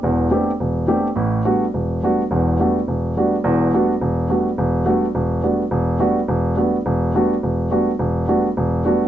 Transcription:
X:1
M:4/4
L:1/8
Q:"Swing" 1/4=211
K:Ador
V:1 name="Grand piano"
[E,,,E,,]2 [A,B,CDG] z E,,,2 [A,B,CDG] z | [K:Clyd] [A,,,A,,]2 [G,A,B,DF] z E,,,2 [G,A,B,DF] z | [E,,,E,,]2 [G,A,B,DF] z E,,,2 [G,A,B,DF] z | [E,,,E,,]2 [G,A,B,DF] z E,,,2 [G,A,B,DF] z |
E,,,2 [G,A,B,DF] z E,,,2 [G,A,B,DF] z | E,,,2 [G,A,B,DF] z E,,,2 [G,A,B,DF] z | E,,,2 [G,A,B,DF] z E,,,2 [G,A,B,DF] z | E,,,2 [G,A,B,DF] z E,,,2 [G,A,B,DF] z |]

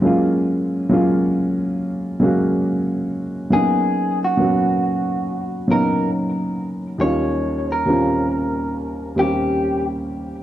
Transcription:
X:1
M:4/4
L:1/16
Q:"Swing 16ths" 1/4=69
K:F#
V:1 name="Clean electric guitar"
z16 | G3 F6- F A2 z4 | c3 A6- A =G3 z3 |]
V:2 name="Upright piano"
[F,G,A,CE]4 [F,G,A,CE]6 [F,G,A,CF]6 | [F,A,B,CD]4 [F,A,B,CF]6 [F,A,B,CD]6 | [D,,=G,A,CDE]4 [D,,G,A,^B,CE]6 [D,,G,A,B,C=G]6 |]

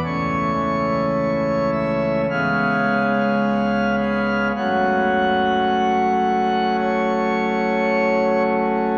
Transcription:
X:1
M:4/4
L:1/8
Q:1/4=54
K:F#m
V:1 name="Pipe organ"
c3 e ^e3 e | f4 c3 z |]
V:2 name="Pipe organ" clef=bass
[C,,,C,,E,A,C]4 [C,,,C,,G,B,C]4 | [F,,,F,,F,A,C]8 |]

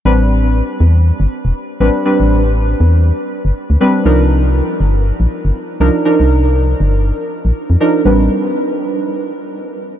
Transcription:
X:1
M:4/4
L:1/16
Q:"Swing 16ths" 1/4=120
K:Am
V:1 name="Synth stab"
[G,CDB]12- [G,CDB]2 [G,CDB]2 | [G,CDB]12- [G,CDB]2 [G,CDB]2 | [F,D_E_B]12- [F,DEB]2 [F,DEB]2 | [F,D_E_B]12- [F,DEB]2 [F,DEB]2 |
[G,CDB]2 z12 z2 |]
V:2 name="FM bass" clef=bass
A,,,4 z2 E,,2 z G,,, z E,,, z2 A,,, z | z A,,,4 z E,,2 z3 G,,, z D,, z2 | C,,4 z2 G,,,2 z _B,,, z G,,, z2 C,, z | z C,,4 z G,,,2 z3 _B,,, z F,, z2 |
A,,,2 z12 z2 |]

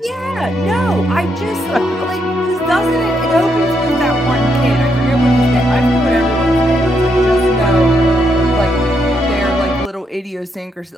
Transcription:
X:1
M:3/4
L:1/16
Q:1/4=73
K:Bm
V:1 name="Violin section"
F6 E4- E z | [df]12 | [eg]4 [eg]8 | [df]12 |]
V:2 name="Violin section"
B6 ^A4- A z | B2 c2 d2 f2 e2 d2 | f2 e2 d2 c2 B4 | d2 c2 B4 e2 d2 |]
V:3 name="Viola section"
D6 C2 F4 | E6 D2 C4 | B,4 E4 F4 | E6 D2 C4 |]
V:4 name="Cello section" clef=bass
F,,8- F,,3 z | B,,12- | B,,12 | B,,12 |]
V:5 name="Double bass section" clef=bass
z12 | B,,,12- | B,,,12 | B,,,12 |]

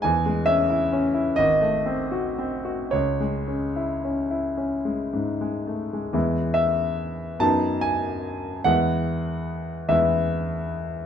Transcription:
X:1
M:12/8
L:1/16
Q:3/8=46
K:C#m
V:1 name="Grand piano"
g2 e4 d6 c6 z6 | [K:E] z2 e4 a2 g4 f6 e6 |]
V:2 name="Grand piano"
E,, G, C E C E G,,, A, ^B, F B, F C,, G, C E C E C G, G,, G, A, G, | [K:E] [E,,G,B,E]6 [F,,F,B,D]6 [E,,G,B,E]6 [E,,G,B,E]6 |]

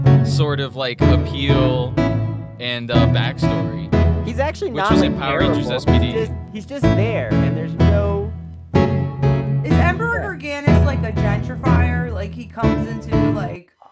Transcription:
X:1
M:4/4
L:1/8
Q:1/4=124
K:A
V:1 name="Nylon-string guitar"
[C,F,A,CF] z3 [B,,D,G,B,E] z [B,,D,G,B,E] z | [E,B,CE] z3 [E,B,CE] z [E,B,CE] z | [B,,E,G,B,E] z3 [D,F,A,DE] z [D,F,A,DE] z | [B,,E,G,B,E] z3 [E,A,CE] z [E,A,CE] z |
[B,,E,G,B,E] z3 [C,F,A,CG] z [C,F,A,CG] z | [E,A,B,E] z3 [B,,E,G,B,E] z [B,,E,G,B,E] z | [B,,E,G,CE] z3 [D,A,DE] z [D,A,DE] z |]
V:2 name="Double bass" clef=bass
F,,, z3 E,, z B,,, =G,,, | A,,, z3 E,,, z A,,, D,, | E,, z3 D,, z A,,, z | E,, z3 A,,, z E,,, z |
E,, z3 F,,, z C,, z | E,, z3 E,, z B,,, D,, | E,, z3 D,, z A,,, z |]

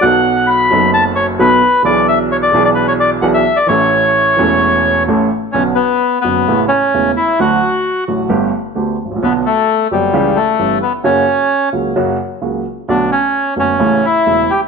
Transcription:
X:1
M:4/4
L:1/16
Q:1/4=131
K:Amix
V:1 name="Bandoneon"
f4 b4 a2 c2 B4 | d2 e2 c d2 d B c d2 f e2 d | c12 z4 | [K:Bm] C2 B,4 B,4 C4 E2 |
F6 z8 z2 | B,2 A,4 G,4 A,4 B,2 | C6 z8 z2 | D2 C4 C4 E4 G2 |]
V:2 name="Upright piano" clef=bass
[B,,,B,,F,B,^DA]6 [F,,,F,,F,B,DA]6 [B,,,B,,F,B,DA]2 z2 | [B,,,B,,E,B,D^G]6 [B,,,B,,E,B,DG]6 [B,,,B,,E,B,DG]2 z2 | [A,,,A,,E,A,CA]6 [E,,,E,,E,A,CA]6 [A,,,A,,E,A,CA]2 z2 | [K:Bm] [B,,,B,,D,B,CF]2 z4 [F,,,F,,D,B,CF]2 [A,,,A,,C,A,B,E]2 z2 [E,,,E,,C,A,B,E]2 z2 |
[D,,D,F,A,F]2 z4 [A,,,A,,D,F,A,F]2 [G,,,G,,D,A,B,G]2 z2 [D,,D,A,B,G]2 z/2 ^G,,,/2 A,,,/2 ^A,,,/2 | [B,,,B,,D,F,B,F]2 z4 [F,,,F,,D,F,B,F]2 [C,,C,E,G,CG]2 z2 [G,,,G,,E,G,CG]2 z2 | [F,,C,F,^A,F]2 z4 [C,,C,F,A,F]2 [F,,C,F,A,F]2 z2 [C,,C,F,A,F]2 z2 | [B,,,B,,D,A,B,F]2 z4 [F,,,F,,D,A,B,F]2 [A,,,A,,C,E,A,E]2 z2 [E,,,E,,C,E,A,E]2 z2 |]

